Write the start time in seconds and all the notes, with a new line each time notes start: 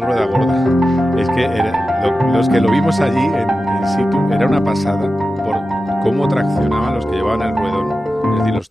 Already playing: F2 G4 G5 A5
0.00 F5
0.18 G4
0.35 C3 A5
0.49 F5
0.66 F2 G4
0.82 A5
0.98 F5
1.13 G4
1.29 A5
1.43 F5
1.60 G5
1.74 A5
1.88 F5
2.04 G4
2.20 C3 A5
2.33 F5
2.51 G2 F5
2.68 A#5
2.83 F5
2.98 G4
3.17 A#5
3.33 F5
3.49 G5
3.67 A#5
3.82 F5
3.98 G4
4.13 D3 A#5
4.31 F5
4.48 G2 G4
4.66 A#5
4.85 F5
5.02 G4
5.20 A#5
5.39 F5
5.53 G5
5.71 A#5
5.88 F5
6.04 G4
6.23 D3 A#5
6.39 F5
6.56 D2 F5
6.71 C6
6.87 F5
7.06 A4
7.23 C6
7.40 F5
7.57 A5
7.73 C6
7.90 F5
8.06 A4
8.23 A2 C6
8.40 F5
8.55 D2 A4